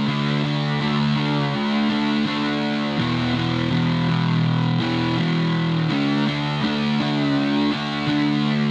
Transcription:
0, 0, Header, 1, 2, 480
1, 0, Start_track
1, 0, Tempo, 727273
1, 49, Time_signature, 4, 2, 24, 8
1, 5744, End_track
2, 0, Start_track
2, 0, Title_t, "Distorted electric guitar"
2, 0, Program_c, 0, 30
2, 45, Note_on_c, 0, 50, 88
2, 55, Note_on_c, 0, 57, 85
2, 63, Note_on_c, 0, 62, 88
2, 279, Note_off_c, 0, 62, 0
2, 287, Note_on_c, 0, 62, 75
2, 294, Note_off_c, 0, 57, 0
2, 302, Note_on_c, 0, 57, 64
2, 518, Note_off_c, 0, 50, 0
2, 525, Note_off_c, 0, 57, 0
2, 526, Note_on_c, 0, 50, 69
2, 533, Note_off_c, 0, 62, 0
2, 533, Note_on_c, 0, 57, 77
2, 541, Note_on_c, 0, 62, 68
2, 754, Note_off_c, 0, 62, 0
2, 762, Note_on_c, 0, 62, 62
2, 773, Note_off_c, 0, 57, 0
2, 781, Note_on_c, 0, 57, 47
2, 1008, Note_off_c, 0, 50, 0
2, 1238, Note_off_c, 0, 62, 0
2, 1246, Note_on_c, 0, 62, 70
2, 1253, Note_off_c, 0, 57, 0
2, 1261, Note_on_c, 0, 57, 61
2, 1482, Note_on_c, 0, 50, 70
2, 1484, Note_off_c, 0, 57, 0
2, 1491, Note_off_c, 0, 62, 0
2, 1492, Note_on_c, 0, 57, 76
2, 1499, Note_on_c, 0, 62, 79
2, 1952, Note_off_c, 0, 50, 0
2, 1957, Note_off_c, 0, 57, 0
2, 1960, Note_off_c, 0, 62, 0
2, 1963, Note_on_c, 0, 40, 95
2, 1975, Note_on_c, 0, 47, 95
2, 1977, Note_on_c, 0, 52, 105
2, 2206, Note_off_c, 0, 52, 0
2, 2208, Note_on_c, 0, 52, 71
2, 2218, Note_off_c, 0, 47, 0
2, 2226, Note_on_c, 0, 47, 56
2, 2438, Note_off_c, 0, 40, 0
2, 2446, Note_on_c, 0, 40, 64
2, 2447, Note_off_c, 0, 47, 0
2, 2455, Note_on_c, 0, 47, 77
2, 2459, Note_off_c, 0, 52, 0
2, 2462, Note_on_c, 0, 52, 75
2, 2688, Note_off_c, 0, 52, 0
2, 2691, Note_on_c, 0, 52, 63
2, 2698, Note_off_c, 0, 47, 0
2, 2706, Note_on_c, 0, 47, 54
2, 2929, Note_off_c, 0, 40, 0
2, 3163, Note_off_c, 0, 52, 0
2, 3166, Note_on_c, 0, 52, 76
2, 3177, Note_off_c, 0, 47, 0
2, 3185, Note_on_c, 0, 47, 53
2, 3410, Note_off_c, 0, 47, 0
2, 3410, Note_on_c, 0, 40, 75
2, 3418, Note_on_c, 0, 47, 72
2, 3423, Note_off_c, 0, 52, 0
2, 3426, Note_on_c, 0, 52, 75
2, 3877, Note_off_c, 0, 40, 0
2, 3881, Note_off_c, 0, 47, 0
2, 3893, Note_on_c, 0, 50, 87
2, 3900, Note_off_c, 0, 52, 0
2, 3903, Note_on_c, 0, 57, 99
2, 3907, Note_on_c, 0, 62, 99
2, 4130, Note_off_c, 0, 62, 0
2, 4133, Note_on_c, 0, 62, 68
2, 4141, Note_off_c, 0, 57, 0
2, 4149, Note_on_c, 0, 57, 59
2, 4359, Note_off_c, 0, 50, 0
2, 4366, Note_on_c, 0, 50, 64
2, 4371, Note_off_c, 0, 57, 0
2, 4379, Note_on_c, 0, 57, 72
2, 4384, Note_off_c, 0, 62, 0
2, 4386, Note_on_c, 0, 62, 79
2, 4614, Note_off_c, 0, 62, 0
2, 4617, Note_on_c, 0, 62, 64
2, 4624, Note_off_c, 0, 57, 0
2, 4632, Note_on_c, 0, 57, 56
2, 4849, Note_off_c, 0, 50, 0
2, 5086, Note_off_c, 0, 62, 0
2, 5089, Note_on_c, 0, 62, 67
2, 5099, Note_off_c, 0, 57, 0
2, 5107, Note_on_c, 0, 57, 57
2, 5322, Note_on_c, 0, 50, 77
2, 5324, Note_off_c, 0, 57, 0
2, 5332, Note_on_c, 0, 57, 71
2, 5334, Note_off_c, 0, 62, 0
2, 5337, Note_on_c, 0, 62, 77
2, 5744, Note_off_c, 0, 50, 0
2, 5744, Note_off_c, 0, 57, 0
2, 5744, Note_off_c, 0, 62, 0
2, 5744, End_track
0, 0, End_of_file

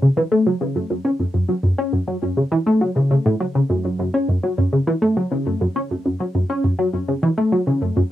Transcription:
0, 0, Header, 1, 2, 480
1, 0, Start_track
1, 0, Key_signature, 3, "minor"
1, 0, Tempo, 588235
1, 1338, Time_signature, 4, 2, 24, 8
1, 6624, End_track
2, 0, Start_track
2, 0, Title_t, "Synth arpeggio sound"
2, 0, Program_c, 0, 84
2, 18, Note_on_c, 0, 49, 73
2, 64, Note_off_c, 0, 49, 0
2, 139, Note_on_c, 0, 52, 99
2, 184, Note_off_c, 0, 52, 0
2, 258, Note_on_c, 0, 57, 94
2, 372, Note_off_c, 0, 57, 0
2, 380, Note_on_c, 0, 54, 80
2, 456, Note_off_c, 0, 54, 0
2, 498, Note_on_c, 0, 49, 73
2, 612, Note_off_c, 0, 49, 0
2, 619, Note_on_c, 0, 42, 77
2, 695, Note_off_c, 0, 42, 0
2, 736, Note_on_c, 0, 42, 95
2, 783, Note_off_c, 0, 42, 0
2, 854, Note_on_c, 0, 61, 80
2, 902, Note_off_c, 0, 61, 0
2, 976, Note_on_c, 0, 42, 73
2, 1023, Note_off_c, 0, 42, 0
2, 1094, Note_on_c, 0, 42, 76
2, 1173, Note_off_c, 0, 42, 0
2, 1213, Note_on_c, 0, 54, 69
2, 1261, Note_off_c, 0, 54, 0
2, 1332, Note_on_c, 0, 42, 79
2, 1412, Note_off_c, 0, 42, 0
2, 1455, Note_on_c, 0, 61, 77
2, 1570, Note_off_c, 0, 61, 0
2, 1574, Note_on_c, 0, 42, 74
2, 1653, Note_off_c, 0, 42, 0
2, 1694, Note_on_c, 0, 54, 68
2, 1773, Note_off_c, 0, 54, 0
2, 1815, Note_on_c, 0, 42, 77
2, 1893, Note_off_c, 0, 42, 0
2, 1936, Note_on_c, 0, 49, 72
2, 1983, Note_off_c, 0, 49, 0
2, 2055, Note_on_c, 0, 52, 98
2, 2103, Note_off_c, 0, 52, 0
2, 2175, Note_on_c, 0, 57, 96
2, 2291, Note_off_c, 0, 57, 0
2, 2295, Note_on_c, 0, 54, 79
2, 2374, Note_off_c, 0, 54, 0
2, 2416, Note_on_c, 0, 49, 70
2, 2527, Note_off_c, 0, 49, 0
2, 2537, Note_on_c, 0, 49, 78
2, 2584, Note_off_c, 0, 49, 0
2, 2659, Note_on_c, 0, 45, 99
2, 2735, Note_off_c, 0, 45, 0
2, 2779, Note_on_c, 0, 54, 80
2, 2824, Note_off_c, 0, 54, 0
2, 2899, Note_on_c, 0, 49, 75
2, 2944, Note_off_c, 0, 49, 0
2, 3017, Note_on_c, 0, 42, 76
2, 3129, Note_off_c, 0, 42, 0
2, 3139, Note_on_c, 0, 42, 68
2, 3248, Note_off_c, 0, 42, 0
2, 3258, Note_on_c, 0, 42, 82
2, 3335, Note_off_c, 0, 42, 0
2, 3377, Note_on_c, 0, 61, 74
2, 3492, Note_off_c, 0, 61, 0
2, 3497, Note_on_c, 0, 42, 75
2, 3575, Note_off_c, 0, 42, 0
2, 3618, Note_on_c, 0, 54, 75
2, 3695, Note_off_c, 0, 54, 0
2, 3738, Note_on_c, 0, 42, 81
2, 3815, Note_off_c, 0, 42, 0
2, 3858, Note_on_c, 0, 49, 71
2, 3904, Note_off_c, 0, 49, 0
2, 3976, Note_on_c, 0, 52, 99
2, 4023, Note_off_c, 0, 52, 0
2, 4096, Note_on_c, 0, 57, 102
2, 4211, Note_off_c, 0, 57, 0
2, 4218, Note_on_c, 0, 54, 83
2, 4295, Note_off_c, 0, 54, 0
2, 4338, Note_on_c, 0, 49, 72
2, 4452, Note_off_c, 0, 49, 0
2, 4461, Note_on_c, 0, 42, 75
2, 4536, Note_off_c, 0, 42, 0
2, 4579, Note_on_c, 0, 42, 96
2, 4625, Note_off_c, 0, 42, 0
2, 4700, Note_on_c, 0, 61, 78
2, 4745, Note_off_c, 0, 61, 0
2, 4822, Note_on_c, 0, 42, 76
2, 4866, Note_off_c, 0, 42, 0
2, 4942, Note_on_c, 0, 42, 72
2, 5017, Note_off_c, 0, 42, 0
2, 5062, Note_on_c, 0, 54, 69
2, 5106, Note_off_c, 0, 54, 0
2, 5180, Note_on_c, 0, 42, 80
2, 5256, Note_off_c, 0, 42, 0
2, 5301, Note_on_c, 0, 61, 79
2, 5413, Note_off_c, 0, 61, 0
2, 5420, Note_on_c, 0, 42, 78
2, 5496, Note_off_c, 0, 42, 0
2, 5537, Note_on_c, 0, 54, 75
2, 5615, Note_off_c, 0, 54, 0
2, 5658, Note_on_c, 0, 42, 78
2, 5735, Note_off_c, 0, 42, 0
2, 5780, Note_on_c, 0, 49, 72
2, 5825, Note_off_c, 0, 49, 0
2, 5899, Note_on_c, 0, 52, 100
2, 5944, Note_off_c, 0, 52, 0
2, 6019, Note_on_c, 0, 57, 96
2, 6132, Note_off_c, 0, 57, 0
2, 6138, Note_on_c, 0, 54, 82
2, 6215, Note_off_c, 0, 54, 0
2, 6259, Note_on_c, 0, 49, 74
2, 6372, Note_off_c, 0, 49, 0
2, 6379, Note_on_c, 0, 42, 76
2, 6455, Note_off_c, 0, 42, 0
2, 6501, Note_on_c, 0, 42, 100
2, 6546, Note_off_c, 0, 42, 0
2, 6624, End_track
0, 0, End_of_file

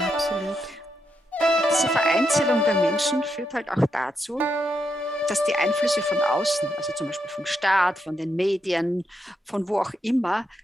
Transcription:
0, 0, Header, 1, 4, 480
1, 0, Start_track
1, 0, Tempo, 841515
1, 311, Time_signature, 2, 2, 24, 8
1, 794, Tempo, 898204
1, 1274, Tempo, 995025
1, 1754, Tempo, 1136364
1, 2234, Tempo, 1202405
1, 4471, End_track
2, 0, Start_track
2, 0, Title_t, "Dizi"
2, 0, Program_c, 0, 73
2, 0, Note_on_c, 0, 76, 78
2, 57, Note_on_c, 0, 74, 64
2, 66, Note_off_c, 0, 76, 0
2, 303, Note_off_c, 0, 74, 0
2, 753, Note_on_c, 0, 78, 76
2, 780, Note_on_c, 0, 76, 94
2, 789, Note_off_c, 0, 78, 0
2, 907, Note_on_c, 0, 74, 80
2, 915, Note_off_c, 0, 76, 0
2, 1023, Note_off_c, 0, 74, 0
2, 1027, Note_on_c, 0, 76, 79
2, 1218, Note_off_c, 0, 76, 0
2, 1244, Note_on_c, 0, 76, 61
2, 1278, Note_on_c, 0, 74, 85
2, 1285, Note_off_c, 0, 76, 0
2, 1756, Note_off_c, 0, 74, 0
2, 2240, Note_on_c, 0, 74, 96
2, 3619, Note_off_c, 0, 74, 0
2, 4471, End_track
3, 0, Start_track
3, 0, Title_t, "Erhu"
3, 0, Program_c, 1, 110
3, 0, Note_on_c, 1, 76, 89
3, 50, Note_on_c, 1, 74, 80
3, 59, Note_off_c, 1, 76, 0
3, 299, Note_off_c, 1, 74, 0
3, 805, Note_on_c, 1, 76, 103
3, 923, Note_on_c, 1, 74, 92
3, 931, Note_off_c, 1, 76, 0
3, 984, Note_on_c, 1, 78, 83
3, 992, Note_off_c, 1, 74, 0
3, 1048, Note_on_c, 1, 76, 104
3, 1056, Note_off_c, 1, 78, 0
3, 1279, Note_on_c, 1, 74, 85
3, 1286, Note_off_c, 1, 76, 0
3, 1756, Note_off_c, 1, 74, 0
3, 2233, Note_on_c, 1, 74, 80
3, 3612, Note_off_c, 1, 74, 0
3, 4471, End_track
4, 0, Start_track
4, 0, Title_t, "Pipa"
4, 0, Program_c, 2, 105
4, 0, Note_on_c, 2, 64, 79
4, 69, Note_off_c, 2, 64, 0
4, 77, Note_on_c, 2, 62, 61
4, 296, Note_off_c, 2, 62, 0
4, 803, Note_on_c, 2, 64, 81
4, 832, Note_off_c, 2, 64, 0
4, 838, Note_on_c, 2, 64, 61
4, 874, Note_off_c, 2, 64, 0
4, 893, Note_on_c, 2, 64, 63
4, 918, Note_off_c, 2, 64, 0
4, 925, Note_on_c, 2, 64, 50
4, 959, Note_off_c, 2, 64, 0
4, 965, Note_on_c, 2, 64, 60
4, 1000, Note_off_c, 2, 64, 0
4, 1007, Note_on_c, 2, 64, 56
4, 1042, Note_off_c, 2, 64, 0
4, 1059, Note_on_c, 2, 64, 55
4, 1086, Note_off_c, 2, 64, 0
4, 1092, Note_on_c, 2, 64, 53
4, 1128, Note_off_c, 2, 64, 0
4, 1146, Note_on_c, 2, 64, 66
4, 1176, Note_off_c, 2, 64, 0
4, 1296, Note_on_c, 2, 62, 80
4, 1323, Note_off_c, 2, 62, 0
4, 1334, Note_on_c, 2, 62, 58
4, 1362, Note_off_c, 2, 62, 0
4, 1367, Note_on_c, 2, 62, 65
4, 1399, Note_off_c, 2, 62, 0
4, 1405, Note_on_c, 2, 62, 49
4, 1438, Note_off_c, 2, 62, 0
4, 1447, Note_on_c, 2, 62, 48
4, 1480, Note_off_c, 2, 62, 0
4, 1489, Note_on_c, 2, 62, 45
4, 1516, Note_off_c, 2, 62, 0
4, 1522, Note_on_c, 2, 62, 49
4, 1559, Note_off_c, 2, 62, 0
4, 1570, Note_on_c, 2, 62, 45
4, 1590, Note_off_c, 2, 62, 0
4, 1596, Note_on_c, 2, 62, 54
4, 1636, Note_off_c, 2, 62, 0
4, 1642, Note_on_c, 2, 62, 55
4, 1685, Note_off_c, 2, 62, 0
4, 2225, Note_on_c, 2, 62, 91
4, 3605, Note_off_c, 2, 62, 0
4, 4471, End_track
0, 0, End_of_file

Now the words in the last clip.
Absolut. Und diese Vereinzelung der Menschen führt halt auch dazu, dass die Einflüsse von außen, also zum Beispiel vom Staat, von den Medien, von wo auch immer,